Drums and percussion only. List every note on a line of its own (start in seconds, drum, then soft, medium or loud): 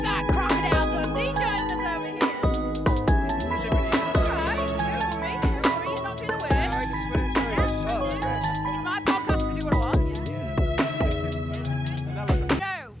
0.29 kick loud
0.51 snare loud
0.51 clap loud
0.72 kick medium
0.72 cross-stick loud
0.82 closed hi-hat medium
1.03 cross-stick medium
1.03 closed hi-hat medium
1.25 closed hi-hat medium
1.36 closed hi-hat medium
1.58 closed hi-hat medium
1.69 closed hi-hat medium
2.22 snare loud
2.22 clap loud
2.43 kick medium
2.54 closed hi-hat medium
2.75 closed hi-hat medium
2.86 kick loud
2.86 cross-stick loud
2.86 open hi-hat medium
2.96 closed hi-hat medium
3.08 kick loud
3.08 closed hi-hat medium
3.29 closed hi-hat medium
3.40 closed hi-hat medium
3.72 kick loud
3.93 snare loud
3.93 clap loud
4.15 kick loud
4.15 cross-stick loud
4.25 closed hi-hat medium
4.46 cross-stick medium
4.46 closed hi-hat medium
4.68 closed hi-hat medium
4.79 closed hi-hat medium
5.01 closed hi-hat medium
5.12 closed hi-hat medium
5.43 kick loud
5.43 snare medium
5.65 snare loud
5.65 clap loud
5.97 closed hi-hat medium
6.18 closed hi-hat medium
6.29 cross-stick loud
6.40 closed hi-hat medium
6.47 kick loud
6.47 closed hi-hat medium
6.50 closed hi-hat medium
6.50 crash medium
6.54 closed hi-hat soft
6.72 closed hi-hat medium
6.83 closed hi-hat medium
7.15 kick medium
7.36 snare loud
7.36 clap loud
7.58 kick medium
7.68 closed hi-hat medium
7.89 closed hi-hat medium
8.11 closed hi-hat medium
8.22 closed hi-hat medium
8.44 closed hi-hat medium
8.55 closed hi-hat medium
9.08 snare loud
9.08 clap loud
9.29 kick medium
9.40 closed hi-hat medium
9.61 closed hi-hat medium
9.72 kick loud
9.72 open hi-hat medium
9.82 closed hi-hat medium
9.93 kick loud
9.93 closed hi-hat medium
10.15 closed hi-hat medium
10.26 closed hi-hat medium
10.58 kick medium
10.79 snare loud
10.79 clap loud
11.01 kick loud
11.11 closed hi-hat medium
11.32 closed hi-hat medium
11.54 closed hi-hat medium
11.65 closed hi-hat medium
11.86 closed hi-hat medium
11.97 closed hi-hat medium
12.29 kick loud
12.29 snare medium
12.50 snare loud
12.50 clap loud